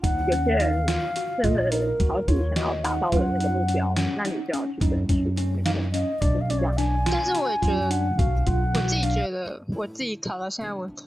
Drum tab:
HH |xxxxxxxxxxx|xxxxxxxxxxx|xxxxxxxxxxx|
SD |---o-----o-|---o-----o-|--oo-----o-|
BD |o----o-oo--|o-----oo---|o----o-oo--|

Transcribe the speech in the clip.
有些人。真的超级想要达到的那个目标，那你就要去争取，没错，就是这样。但是我也觉得，我自己觉得，我自己考到现在，我